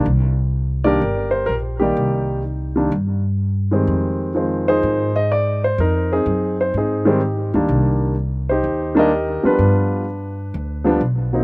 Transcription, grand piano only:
0.84 0.99 D#3 medium
0.84 0.99 G3 medium
0.84 1.00 A#3 medium
0.84 1.00 D4 medium
0.84 1.78 G4 medium
0.84 1.45 A#4 medium
0.84 1.30 D5 medium
1.31 1.48 C5 medium
1.46 1.54 A#4 medium
1.80 2.41 D#3 medium
1.80 2.41 G3 medium
1.80 2.42 A#3 medium
1.80 2.73 D#4 soft
1.80 2.40 G4 medium
1.80 2.42 D5 medium
2.76 2.90 D#3 medium
2.76 2.90 G3 medium
2.76 2.91 A#3 soft
2.76 2.91 D4 medium
3.71 4.32 D#3 medium
3.71 4.32 G3 soft
3.71 4.32 G#3 soft
3.71 4.33 C4 medium
4.35 5.09 D#3 medium
4.35 5.09 F3 soft
4.35 5.09 G#3 soft
4.35 5.09 C4 medium
4.68 5.60 D#4 medium
4.68 5.60 G#4 medium
4.68 5.17 C5 medium
5.16 5.30 D#5 medium
5.32 5.61 D5 medium
5.64 5.78 C5 medium
5.80 6.11 D#4 medium
5.80 6.13 A#4 medium
6.12 6.76 C4 medium
6.12 6.76 D#4 medium
6.12 6.56 G#4 medium
6.61 6.74 C5 medium
6.77 7.06 C4 soft
6.77 7.08 D#4 medium
6.77 7.09 G#4 medium
7.05 7.19 D#3 medium
7.05 7.20 G3 medium
7.05 7.20 G#3 medium
7.05 7.20 C4 medium
7.05 7.51 G4 medium
7.09 7.66 D#4 soft
7.54 8.13 D#3 medium
7.54 8.14 G3 medium
7.54 8.14 A#3 medium
7.54 8.14 D4 medium
8.49 9.41 D#4 medium
8.49 8.98 G4 medium
8.49 8.98 C5 medium
8.95 9.09 D#3 medium
8.95 9.10 G3 medium
8.95 9.10 A#3 medium
8.95 9.10 D4 medium
8.95 9.56 A#4 medium
8.99 9.56 G4 medium
8.99 9.42 D#5 medium
9.43 10.03 F3 medium
9.43 10.03 G3 medium
9.43 10.04 B3 medium
9.43 10.85 D4 medium
9.43 10.04 F4 medium
9.43 10.99 B4 medium
10.84 10.99 F3 medium
10.84 10.99 G3 medium
10.84 11.00 B3 medium
10.84 11.00 D4 medium
11.33 11.44 F#3 medium
11.33 11.44 A#3 medium
11.33 11.44 C4 medium
11.33 11.44 D#4 medium

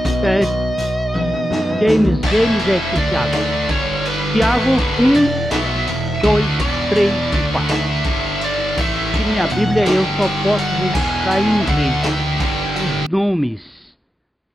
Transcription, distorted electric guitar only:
2.23 2.95 E2 medium
2.23 2.95 B2 loud
2.23 2.96 E3 loud
2.95 3.68 D3 loud
2.95 3.68 A3 medium
2.95 3.68 D4 loud
3.69 4.41 G2 medium
3.69 4.41 D3 medium
3.69 4.42 G3 medium
4.42 4.77 A2 medium
4.42 4.78 E3 loud
4.42 4.78 A3 loud
4.78 5.14 G2 medium
4.78 5.14 D3 medium
4.78 5.14 G3 medium
5.15 5.44 E2 medium
5.15 5.44 B2 medium
5.52 5.87 B2 medium
5.52 5.87 F#3 medium
5.52 5.87 B3 medium
5.88 6.17 E2 medium
5.88 6.17 B2 medium
6.24 6.59 D3 loud
6.24 6.60 A3 medium
6.24 6.59 D4 loud
6.60 7.32 E2 loud
6.60 7.32 B2 loud
6.60 7.32 E3 loud
7.32 8.04 D3 medium
7.32 8.04 A3 loud
7.32 8.05 D4 loud
8.05 8.77 G2 medium
8.05 8.77 D3 medium
8.05 8.77 G3 loud
8.77 9.13 A2 loud
8.77 9.13 E3 medium
8.77 9.13 A3 loud
9.13 9.49 G2 medium
9.13 9.49 D3 medium
9.13 9.50 G3 loud
9.50 9.79 E2 medium
9.50 9.79 B2 medium
9.86 10.94 G2 medium
9.86 10.94 D3 medium
9.86 10.95 G3 loud
10.95 11.66 E2 loud
10.95 11.67 B2 loud
10.95 11.67 E3 loud
11.68 12.39 D3 medium
11.68 12.39 A3 loud
11.68 12.40 D4 loud
12.40 13.06 G2 loud
12.40 13.06 D3 loud
12.40 13.06 G3 loud

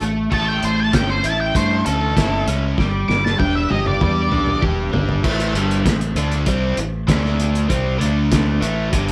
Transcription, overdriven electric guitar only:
0.00 0.30 A3 medium
0.31 1.54 A3 medium
0.93 1.85 C#4 medium
1.24 2.16 E4 medium
1.55 2.78 A3 medium
1.86 2.47 C#4 medium
2.17 2.78 E4 medium
2.48 2.78 C#4 medium
2.79 4.00 G3 medium
3.39 4.30 D4 medium
3.70 4.61 G4 medium
4.01 5.24 G3 medium
4.32 4.92 D4 medium
4.62 5.24 G4 medium
4.93 5.24 D4 medium
5.24 5.54 A2 medium
5.24 5.54 E3 medium
5.24 5.54 A3 medium
5.55 5.84 G2 medium
5.55 5.85 D3 loud
5.55 5.85 G3 loud
5.86 6.10 A2 medium
5.86 6.10 E3 medium
6.17 6.46 D3 loud
6.17 6.47 A3 loud
6.17 6.47 D4 loud
6.46 6.76 C3 loud
6.46 6.77 G3 loud
6.46 6.77 C4 loud
6.78 7.02 A2 medium
6.78 7.02 E3 medium
7.07 7.68 D3 medium
7.07 7.69 A3 loud
7.07 7.69 D4 loud
7.69 7.98 C3 medium
7.69 7.99 G3 loud
7.69 8.00 C4 loud
7.99 8.60 D3 medium
7.99 8.61 A3 loud
7.99 8.61 D4 loud
8.61 8.92 A2 medium
8.61 8.93 E3 loud
8.61 8.92 A3 loud
8.92 9.12 G2 loud
8.92 9.12 D3 loud
8.92 9.12 G3 loud

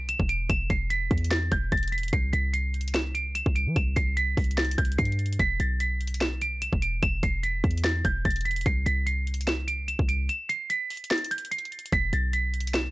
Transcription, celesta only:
0.09 0.26 E7 medium
0.29 0.46 D7 medium
0.50 0.67 E7 loud
0.70 0.87 C7 medium
0.90 1.29 B6 medium
1.31 1.48 A6 medium
1.52 1.69 G6 medium
1.72 1.89 A6 medium
1.92 2.10 B6 medium
2.13 2.30 C7 medium
2.33 2.50 B6 medium
2.53 2.92 C7 medium
2.94 3.12 E7 medium
3.15 3.32 D7 medium
3.35 3.52 E7 medium
3.56 3.73 D7 medium
3.76 3.93 E7 medium
3.96 4.14 C7 medium
4.17 4.55 B6 medium
4.57 4.75 A6 medium
4.78 4.95 G6 medium
4.98 5.37 C7 medium
5.40 5.57 B6 loud
5.60 5.77 A6 medium
5.80 6.19 B6 medium
6.21 6.38 E7 medium
6.42 6.59 D7 medium
6.62 6.79 E7 medium
6.82 6.99 D7 medium
7.03 7.20 E7 loud
7.23 7.40 C7 medium
7.43 7.82 B6 medium
7.84 8.01 A6 medium
8.05 8.22 G6 medium
8.25 8.42 A6 medium
8.45 8.63 B6 medium
8.66 8.83 C7 medium
8.86 9.03 B6 medium
9.06 9.45 C7 medium
9.47 9.65 E7 medium
9.68 9.85 D7 medium
9.88 10.05 E7 medium
10.09 10.26 D7 medium
10.29 10.46 E7 medium
10.49 10.67 C7 medium
10.70 11.08 B6 medium
11.10 11.28 A6 medium
11.31 11.48 G6 medium
11.51 11.90 C7 medium
11.93 12.10 B6 loud
12.13 12.30 A6 medium
12.33 12.72 B6 medium
12.74 12.91 E7 medium

